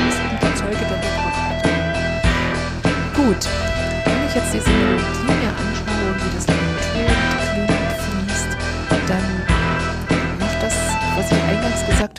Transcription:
Already playing: G4 B4 E5
0.12 E1, open hi-hat, shaker
0.42 E1 G4 B4 E5, snare, open hi-hat, shaker
0.72 E1 G4 B4 E5, open hi-hat, shaker
1.01 E1 G4 B4 D5 E5, open hi-hat, shaker
1.17 A5
1.33 E1, open hi-hat, shaker
1.51 E5
1.62 E2 G4 B4 G5, snare, open hi-hat, shaker
1.93 E1 E5, open hi-hat, shaker
2.23 E1 E2 B2 E3 G4 B4 D5, kick, open hi-hat, shaker
2.54 E1, open hi-hat, shaker
2.83 E1 G4 B4 E5, snare, open hi-hat, shaker
3.11 E1 G4 B4 E5, open hi-hat
3.43 E1 G4 B4 E5, open hi-hat, shaker
3.47 D5
3.61 E5
3.75 E1, open hi-hat, shaker
4.03 E1 G4 B4 E5, snare, open hi-hat
4.08 shaker
4.35 E1, open hi-hat, shaker
4.52 B4
4.64 E1 E2 B2 E3 G4 A4 B4 E5, kick, open hi-hat, shaker
4.97 E1 G4, open hi-hat, shaker
5.23 E1 G4 B4 E5
5.28 snare, open hi-hat, shaker
5.54 E1 G4 B4 E5, open hi-hat
5.59 shaker
5.86 E1 G4 B4 E5, open hi-hat
5.90 shaker
6.18 E1, open hi-hat, shaker
6.48 E2 G4 B4 D5, snare, open hi-hat, shaker
6.78 E1 D5, open hi-hat, shaker
6.94 E5, snare
7.07 E1 E2 B2 E3 G4 B4 G5, kick, open hi-hat, shaker
7.11 E5
7.38 E1 E5, open hi-hat, shaker
7.68 E1 G4 B4 D5, snare, open hi-hat, shaker
7.98 E1 G4 B4 E5, open hi-hat, shaker
8.27 E1 G4 B4 G5, open hi-hat, shaker
8.57 E1 D5, open hi-hat, shaker
8.73 E5
8.87 E1 G4 B4 E5 G5, open hi-hat, shaker
8.91 snare
9.04 A5
9.18 E1 A5, open hi-hat, shaker
9.46 E1 E2 B2 G4 B4 E5, kick, open hi-hat, shaker
9.50 E3
9.78 E1, open hi-hat, shaker
10.07 E1 G4 B4 E5, snare, open hi-hat, shaker
10.39 E1 G4 B4 E5, open hi-hat, shaker
10.69 E1 G4 B4 E5, open hi-hat, shaker
10.89 A5
11.01 E1, open hi-hat, shaker
11.17 E5
11.30 E2 G4 B4 E5, snare, open hi-hat, shaker
11.61 E1 E5, open hi-hat, shaker
11.90 E1 E2 B2 E3 G4 B4 E5, kick, open hi-hat, shaker

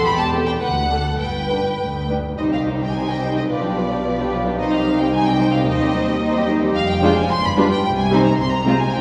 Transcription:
0.05 E1 E2 G4 B5
0.18 A5
0.33 C4 A4
0.46 G5
0.60 D2 B4 F#5
0.89 D4 A4
1.18 G1 G2 B4 G5
1.51 D4 B4
1.79 D2
2.09 D4 B4
2.38 C2 C3 G3 D#4 C5 D#5
2.52 D#3 C4 G4 D#5 F5
2.67 G3 D#4 C5
2.80 D#3 C4 G4 D#5 G5
2.94 G3 D#4 C5 G#5
3.07 D#3 C4 G4 D#5 G5
3.21 G3 D#4 C5
3.35 D#3 C4 G4 D#5
3.48 B1 B2 F3 F4 B4 D5
3.52 D5
3.62 G3 D4 G4 B4
3.76 F3 F4 B4 D5
3.90 G3 D4 G4 B4
4.05 F3 F4 B4 D5
4.18 G3 D4 G4 B4
4.31 F3 F4 B4 D5
4.44 G3 D4 G4 B4
4.58 C2 C3 D#3 D#4 C5 D#5
4.72 G3 C4 G4 D#5 F5
4.86 D#3 D#4 C5
5.00 G3 C4 G4 D#5 G5
5.13 D#3 D#4 C5 G#5
5.26 G3 C4 G4 D#5 G5
5.39 D#3 D#4 C5
5.53 G3 C4 G4 D#5 F5
5.67 D#2 D#3 D#4 C5 D#5
5.80 G3 C4 G4 D#5
5.94 D#3 D#4 C5
6.07 G3 C4 G4 D#5
6.20 D#3 D#4 C5
6.34 G3 C4 G4 D#5
6.48 D#3 D#4 C5
6.61 G3 C4 G4 D#5
6.75 F1 F2 F5
6.89 G5
7.02 G#3 D4 F4 C5
7.17 G#5
7.30 G1 G2 C6
7.44 B5
7.56 G3 D4 F4 B4
7.71 G5
7.83 C2 C3 G5
7.97 G#5
8.10 G3 C4 D#4 C5
8.25 A#5
8.37 C2 C3 C6
8.51 A#5
8.65 G#3 C4 F4 C5
8.79 G#5
8.92 C2 C3 G3 D#4 G4 C5 G5

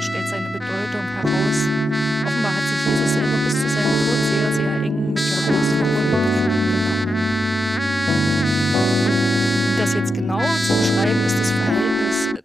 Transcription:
Already playing: A2 G3 B3 C#4 E4 F#4 E5
0.61 B3
1.23 D3 A3 C#4 E4 F#4
1.91 A3
2.24 C#4
2.86 D3 A3 C#4 E4 F#4
3.22 B3
3.54 C#4
3.84 D3 A3 C#4 E4 G4
3.92 A4
5.17 E4
5.47 D3 A3 C#4 E4 G4
5.55 A4
5.82 B3
6.12 G2 A3 B3 D4 F#4
6.47 A3
7.06 G#3
7.13 A3
7.78 C#4
8.07 G2 D3 A3 B3 E4
8.43 B3
8.73 A2 G3 B3 C#4 E4 F#4
9.08 C#4
10.38 E4
10.69 A2 G3 B3 C#4 E4 A4
11.04 B3
11.67 A3 C#4 E4 F4
11.75 F#4

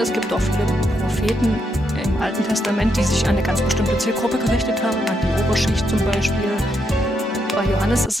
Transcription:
Already playing: G3 A3 B3 D4 F#4 B4 F#5 A5
0.07 closed hi-hat, high bongo, high conga, shaker
0.23 finger snap, closed hi-hat, shaker
0.37 G1, low conga
0.53 shaker
0.65 A3 B3 D4, closed hi-hat, low conga, shaker
0.70 F#4
0.83 kick, closed hi-hat, shaker
0.99 shaker
1.13 kick, shaker
1.29 finger snap, closed hi-hat, shaker
1.44 closed hi-hat, shaker
1.59 high bongo
1.74 D2, kick, shaker
1.89 closed hi-hat, shaker
2.02 F1 G3 A3 C4 E4 E5 A5, kick, closed hi-hat, shaker
2.07 G4
2.19 high bongo, high conga
2.35 A4, shaker
2.50 closed hi-hat, high bongo, high conga, shaker
2.65 B4, finger snap, closed hi-hat, shaker
2.80 F1, low conga
2.95 C5, shaker
3.08 A3 C4 E4, closed hi-hat, low conga, shaker
3.13 G4
3.25 kick, closed hi-hat, shaker
3.50 D5
3.56 C5, high conga, shaker
3.70 finger snap, closed hi-hat, high bongo, shaker
3.86 C5, closed hi-hat, shaker
4.16 shaker
4.31 closed hi-hat, high bongo, shaker
4.44 F1 A3 C4 E4 E5 G5, kick, closed hi-hat, shaker
4.49 G4
4.61 high bongo, high conga
4.77 shaker
4.92 closed hi-hat, high bongo, high conga, shaker
5.07 finger snap, closed hi-hat, shaker
5.22 F1, low conga
5.38 shaker
5.50 A3 C4 E4, closed hi-hat, low conga, shaker
5.55 G4
5.68 kick, closed hi-hat, shaker
5.98 G4, kick, shaker
6.13 finger snap, closed hi-hat, shaker
6.28 closed hi-hat, shaker
6.44 high bongo
6.59 C2 B4, kick, shaker
6.74 closed hi-hat, shaker
6.87 G1 A3 B3 D4 B4 F#5, kick, closed hi-hat, shaker
6.91 F#4 C#5
7.04 high bongo, high conga
7.19 shaker
7.34 closed hi-hat, high bongo, high conga, shaker
7.50 D5, finger snap, closed hi-hat, shaker
7.65 G1, low conga
7.80 shaker
7.92 A3 B3 D4, closed hi-hat, low conga, shaker
7.97 F#5

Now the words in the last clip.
Es gibt auch viele Propheten im Alten Testament, die sich an eine ganz bestimmte Zielgruppe gerichtet haben, an die Oberschicht zum Beispiel. Bei Johannes ist